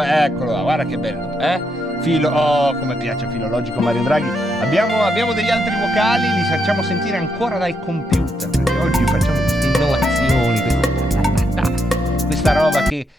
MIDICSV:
0, 0, Header, 1, 7, 480
1, 0, Start_track
1, 0, Tempo, 540541
1, 1462, Time_signature, 4, 2, 24, 8
1, 11456, End_track
2, 0, Start_track
2, 0, Title_t, "Synth texture"
2, 0, Program_c, 0, 99
2, 0, Note_on_c, 0, 77, 80
2, 0, Note_on_c, 0, 89, 82
2, 7232, Note_off_c, 0, 77, 0
2, 7232, Note_off_c, 0, 89, 0
2, 11456, End_track
3, 0, Start_track
3, 0, Title_t, "Soprano saxophone"
3, 0, Program_c, 1, 64
3, 3393, Note_on_c, 1, 70, 71
3, 3748, Note_on_c, 1, 72, 73
3, 3762, Note_off_c, 1, 70, 0
3, 3869, Note_on_c, 1, 74, 81
3, 3882, Note_off_c, 1, 72, 0
3, 4109, Note_on_c, 1, 76, 81
3, 4123, Note_off_c, 1, 74, 0
3, 4343, Note_off_c, 1, 76, 0
3, 4348, Note_on_c, 1, 77, 94
3, 4792, Note_off_c, 1, 77, 0
3, 4823, Note_on_c, 1, 77, 98
3, 5059, Note_on_c, 1, 79, 98
3, 5072, Note_off_c, 1, 77, 0
3, 6740, Note_off_c, 1, 79, 0
3, 7716, Note_on_c, 1, 72, 86
3, 8198, Note_on_c, 1, 74, 102
3, 8212, Note_off_c, 1, 72, 0
3, 8913, Note_on_c, 1, 76, 100
3, 8926, Note_off_c, 1, 74, 0
3, 9157, Note_on_c, 1, 77, 93
3, 9171, Note_off_c, 1, 76, 0
3, 9629, Note_off_c, 1, 77, 0
3, 11078, Note_on_c, 1, 79, 104
3, 11293, Note_off_c, 1, 79, 0
3, 11320, Note_on_c, 1, 76, 102
3, 11456, Note_off_c, 1, 76, 0
3, 11456, End_track
4, 0, Start_track
4, 0, Title_t, "Hollow-body jazz guitar"
4, 0, Program_c, 2, 26
4, 0, Note_on_c, 2, 53, 63
4, 0, Note_on_c, 2, 60, 56
4, 0, Note_on_c, 2, 62, 56
4, 0, Note_on_c, 2, 70, 67
4, 3347, Note_off_c, 2, 53, 0
4, 3352, Note_off_c, 2, 60, 0
4, 3357, Note_off_c, 2, 62, 0
4, 3361, Note_off_c, 2, 70, 0
4, 3367, Note_on_c, 2, 55, 68
4, 3376, Note_on_c, 2, 58, 62
4, 3385, Note_on_c, 2, 65, 63
4, 3394, Note_on_c, 2, 81, 73
4, 7186, Note_off_c, 2, 55, 0
4, 7190, Note_off_c, 2, 58, 0
4, 7195, Note_off_c, 2, 65, 0
4, 7199, Note_off_c, 2, 81, 0
4, 7207, Note_on_c, 2, 53, 87
4, 7215, Note_on_c, 2, 60, 80
4, 7224, Note_on_c, 2, 62, 77
4, 7234, Note_on_c, 2, 70, 93
4, 8626, Note_off_c, 2, 53, 0
4, 8630, Note_off_c, 2, 60, 0
4, 8634, Note_off_c, 2, 62, 0
4, 8639, Note_off_c, 2, 70, 0
4, 8654, Note_on_c, 2, 53, 88
4, 8658, Note_on_c, 2, 60, 80
4, 8662, Note_on_c, 2, 62, 80
4, 8668, Note_on_c, 2, 70, 103
4, 8717, Note_off_c, 2, 53, 0
4, 8718, Note_off_c, 2, 60, 0
4, 8721, Note_off_c, 2, 62, 0
4, 8723, Note_off_c, 2, 70, 0
4, 8895, Note_on_c, 2, 53, 87
4, 8900, Note_on_c, 2, 60, 87
4, 8905, Note_on_c, 2, 62, 85
4, 8910, Note_on_c, 2, 74, 94
4, 9110, Note_off_c, 2, 53, 0
4, 9112, Note_off_c, 2, 60, 0
4, 9115, Note_off_c, 2, 62, 0
4, 9117, Note_off_c, 2, 74, 0
4, 9129, Note_on_c, 2, 53, 101
4, 9137, Note_on_c, 2, 60, 89
4, 9147, Note_on_c, 2, 62, 85
4, 9156, Note_on_c, 2, 70, 110
4, 10307, Note_off_c, 2, 53, 0
4, 10311, Note_off_c, 2, 60, 0
4, 10316, Note_off_c, 2, 62, 0
4, 10320, Note_off_c, 2, 70, 0
4, 10328, Note_on_c, 2, 53, 97
4, 10338, Note_on_c, 2, 60, 90
4, 10346, Note_on_c, 2, 62, 84
4, 10355, Note_on_c, 2, 72, 107
4, 11026, Note_off_c, 2, 53, 0
4, 11031, Note_off_c, 2, 60, 0
4, 11035, Note_off_c, 2, 62, 0
4, 11040, Note_off_c, 2, 72, 0
4, 11048, Note_on_c, 2, 55, 89
4, 11057, Note_on_c, 2, 58, 81
4, 11066, Note_on_c, 2, 65, 84
4, 11076, Note_on_c, 2, 69, 99
4, 11456, Note_off_c, 2, 55, 0
4, 11456, Note_off_c, 2, 58, 0
4, 11456, Note_off_c, 2, 65, 0
4, 11456, Note_off_c, 2, 69, 0
4, 11456, End_track
5, 0, Start_track
5, 0, Title_t, "Analog synth pad"
5, 0, Program_c, 3, 89
5, 0, Note_on_c, 3, 48, 82
5, 0, Note_on_c, 3, 58, 72
5, 0, Note_on_c, 3, 62, 72
5, 0, Note_on_c, 3, 65, 88
5, 3345, Note_off_c, 3, 58, 0
5, 3345, Note_off_c, 3, 62, 0
5, 3345, Note_off_c, 3, 65, 0
5, 3346, Note_off_c, 3, 48, 0
5, 3379, Note_on_c, 3, 58, 75
5, 3380, Note_on_c, 3, 43, 80
5, 3380, Note_on_c, 3, 53, 75
5, 3383, Note_on_c, 3, 81, 88
5, 5283, Note_off_c, 3, 81, 0
5, 5305, Note_on_c, 3, 67, 93
5, 7185, Note_off_c, 3, 43, 0
5, 7185, Note_off_c, 3, 53, 0
5, 7185, Note_off_c, 3, 58, 0
5, 7204, Note_off_c, 3, 67, 0
5, 7222, Note_on_c, 3, 48, 82
5, 7224, Note_on_c, 3, 62, 81
5, 7224, Note_on_c, 3, 65, 93
5, 7225, Note_on_c, 3, 58, 76
5, 11026, Note_off_c, 3, 48, 0
5, 11027, Note_off_c, 3, 62, 0
5, 11028, Note_off_c, 3, 58, 0
5, 11057, Note_on_c, 3, 81, 80
5, 11058, Note_on_c, 3, 55, 86
5, 11060, Note_on_c, 3, 58, 92
5, 11456, Note_off_c, 3, 55, 0
5, 11456, Note_off_c, 3, 58, 0
5, 11456, Note_off_c, 3, 65, 0
5, 11456, Note_off_c, 3, 81, 0
5, 11456, End_track
6, 0, Start_track
6, 0, Title_t, "Fretless electric bass"
6, 0, Program_c, 4, 35
6, 7220, Note_on_c, 4, 36, 103
6, 7320, Note_off_c, 4, 36, 0
6, 7584, Note_on_c, 4, 36, 94
6, 7907, Note_off_c, 4, 36, 0
6, 7942, Note_on_c, 4, 31, 95
6, 8422, Note_off_c, 4, 31, 0
6, 8422, Note_on_c, 4, 34, 77
6, 8784, Note_off_c, 4, 34, 0
6, 8784, Note_on_c, 4, 36, 82
6, 9107, Note_off_c, 4, 36, 0
6, 9141, Note_on_c, 4, 36, 98
6, 9241, Note_off_c, 4, 36, 0
6, 9502, Note_on_c, 4, 36, 96
6, 9826, Note_off_c, 4, 36, 0
6, 9862, Note_on_c, 4, 31, 91
6, 10342, Note_off_c, 4, 31, 0
6, 10342, Note_on_c, 4, 34, 79
6, 10701, Note_off_c, 4, 34, 0
6, 10701, Note_on_c, 4, 36, 89
6, 11026, Note_off_c, 4, 36, 0
6, 11062, Note_on_c, 4, 31, 106
6, 11161, Note_off_c, 4, 31, 0
6, 11424, Note_on_c, 4, 31, 101
6, 11456, Note_off_c, 4, 31, 0
6, 11456, End_track
7, 0, Start_track
7, 0, Title_t, "Drums"
7, 7220, Note_on_c, 9, 36, 110
7, 7222, Note_on_c, 9, 42, 53
7, 7227, Note_on_c, 9, 69, 40
7, 7309, Note_off_c, 9, 36, 0
7, 7311, Note_off_c, 9, 42, 0
7, 7316, Note_off_c, 9, 69, 0
7, 7350, Note_on_c, 9, 69, 23
7, 7438, Note_off_c, 9, 69, 0
7, 7460, Note_on_c, 9, 42, 30
7, 7466, Note_on_c, 9, 69, 74
7, 7549, Note_off_c, 9, 42, 0
7, 7554, Note_off_c, 9, 69, 0
7, 7580, Note_on_c, 9, 42, 49
7, 7586, Note_on_c, 9, 69, 35
7, 7669, Note_off_c, 9, 42, 0
7, 7675, Note_off_c, 9, 69, 0
7, 7698, Note_on_c, 9, 37, 104
7, 7698, Note_on_c, 9, 42, 53
7, 7704, Note_on_c, 9, 69, 42
7, 7787, Note_off_c, 9, 37, 0
7, 7787, Note_off_c, 9, 42, 0
7, 7793, Note_off_c, 9, 69, 0
7, 7826, Note_on_c, 9, 69, 20
7, 7915, Note_off_c, 9, 69, 0
7, 7938, Note_on_c, 9, 42, 33
7, 7938, Note_on_c, 9, 77, 62
7, 7944, Note_on_c, 9, 69, 79
7, 8027, Note_off_c, 9, 42, 0
7, 8027, Note_off_c, 9, 77, 0
7, 8033, Note_off_c, 9, 69, 0
7, 8060, Note_on_c, 9, 42, 48
7, 8060, Note_on_c, 9, 77, 81
7, 8065, Note_on_c, 9, 69, 34
7, 8148, Note_off_c, 9, 42, 0
7, 8148, Note_off_c, 9, 77, 0
7, 8154, Note_off_c, 9, 69, 0
7, 8180, Note_on_c, 9, 36, 113
7, 8180, Note_on_c, 9, 42, 57
7, 8185, Note_on_c, 9, 69, 47
7, 8269, Note_off_c, 9, 36, 0
7, 8269, Note_off_c, 9, 42, 0
7, 8274, Note_off_c, 9, 69, 0
7, 8307, Note_on_c, 9, 69, 22
7, 8395, Note_off_c, 9, 69, 0
7, 8420, Note_on_c, 9, 36, 58
7, 8424, Note_on_c, 9, 69, 76
7, 8509, Note_off_c, 9, 36, 0
7, 8512, Note_off_c, 9, 69, 0
7, 8541, Note_on_c, 9, 42, 45
7, 8547, Note_on_c, 9, 69, 32
7, 8630, Note_off_c, 9, 42, 0
7, 8635, Note_off_c, 9, 69, 0
7, 8657, Note_on_c, 9, 37, 107
7, 8657, Note_on_c, 9, 42, 61
7, 8662, Note_on_c, 9, 69, 47
7, 8746, Note_off_c, 9, 37, 0
7, 8746, Note_off_c, 9, 42, 0
7, 8751, Note_off_c, 9, 69, 0
7, 8785, Note_on_c, 9, 69, 22
7, 8874, Note_off_c, 9, 69, 0
7, 8898, Note_on_c, 9, 77, 63
7, 8904, Note_on_c, 9, 69, 83
7, 8987, Note_off_c, 9, 77, 0
7, 8993, Note_off_c, 9, 69, 0
7, 9021, Note_on_c, 9, 42, 49
7, 9026, Note_on_c, 9, 69, 33
7, 9110, Note_off_c, 9, 42, 0
7, 9115, Note_off_c, 9, 69, 0
7, 9140, Note_on_c, 9, 42, 52
7, 9141, Note_on_c, 9, 36, 113
7, 9146, Note_on_c, 9, 69, 43
7, 9229, Note_off_c, 9, 36, 0
7, 9229, Note_off_c, 9, 42, 0
7, 9234, Note_off_c, 9, 69, 0
7, 9268, Note_on_c, 9, 69, 24
7, 9357, Note_off_c, 9, 69, 0
7, 9381, Note_on_c, 9, 42, 32
7, 9386, Note_on_c, 9, 69, 80
7, 9469, Note_off_c, 9, 42, 0
7, 9475, Note_off_c, 9, 69, 0
7, 9503, Note_on_c, 9, 42, 47
7, 9509, Note_on_c, 9, 69, 36
7, 9592, Note_off_c, 9, 42, 0
7, 9598, Note_off_c, 9, 69, 0
7, 9622, Note_on_c, 9, 37, 102
7, 9622, Note_on_c, 9, 42, 54
7, 9628, Note_on_c, 9, 69, 46
7, 9711, Note_off_c, 9, 37, 0
7, 9711, Note_off_c, 9, 42, 0
7, 9716, Note_off_c, 9, 69, 0
7, 9751, Note_on_c, 9, 69, 23
7, 9840, Note_off_c, 9, 69, 0
7, 9864, Note_on_c, 9, 42, 31
7, 9869, Note_on_c, 9, 69, 79
7, 9953, Note_off_c, 9, 42, 0
7, 9958, Note_off_c, 9, 69, 0
7, 9985, Note_on_c, 9, 42, 43
7, 9985, Note_on_c, 9, 77, 77
7, 9990, Note_on_c, 9, 69, 33
7, 10073, Note_off_c, 9, 42, 0
7, 10073, Note_off_c, 9, 77, 0
7, 10079, Note_off_c, 9, 69, 0
7, 10102, Note_on_c, 9, 36, 120
7, 10102, Note_on_c, 9, 42, 55
7, 10107, Note_on_c, 9, 69, 46
7, 10190, Note_off_c, 9, 36, 0
7, 10191, Note_off_c, 9, 42, 0
7, 10196, Note_off_c, 9, 69, 0
7, 10229, Note_on_c, 9, 69, 23
7, 10318, Note_off_c, 9, 69, 0
7, 10341, Note_on_c, 9, 36, 57
7, 10344, Note_on_c, 9, 69, 81
7, 10430, Note_off_c, 9, 36, 0
7, 10433, Note_off_c, 9, 69, 0
7, 10461, Note_on_c, 9, 42, 45
7, 10466, Note_on_c, 9, 69, 36
7, 10549, Note_off_c, 9, 42, 0
7, 10555, Note_off_c, 9, 69, 0
7, 10579, Note_on_c, 9, 37, 102
7, 10579, Note_on_c, 9, 42, 55
7, 10585, Note_on_c, 9, 69, 47
7, 10668, Note_off_c, 9, 37, 0
7, 10668, Note_off_c, 9, 42, 0
7, 10674, Note_off_c, 9, 69, 0
7, 10707, Note_on_c, 9, 69, 24
7, 10795, Note_off_c, 9, 69, 0
7, 10825, Note_on_c, 9, 69, 88
7, 10914, Note_off_c, 9, 69, 0
7, 10940, Note_on_c, 9, 42, 48
7, 10946, Note_on_c, 9, 69, 34
7, 11029, Note_off_c, 9, 42, 0
7, 11035, Note_off_c, 9, 69, 0
7, 11059, Note_on_c, 9, 42, 52
7, 11062, Note_on_c, 9, 36, 123
7, 11065, Note_on_c, 9, 69, 45
7, 11148, Note_off_c, 9, 42, 0
7, 11151, Note_off_c, 9, 36, 0
7, 11153, Note_off_c, 9, 69, 0
7, 11185, Note_on_c, 9, 69, 23
7, 11273, Note_off_c, 9, 69, 0
7, 11298, Note_on_c, 9, 42, 31
7, 11304, Note_on_c, 9, 69, 81
7, 11387, Note_off_c, 9, 42, 0
7, 11392, Note_off_c, 9, 69, 0
7, 11420, Note_on_c, 9, 42, 44
7, 11426, Note_on_c, 9, 69, 37
7, 11456, Note_off_c, 9, 42, 0
7, 11456, Note_off_c, 9, 69, 0
7, 11456, End_track
0, 0, End_of_file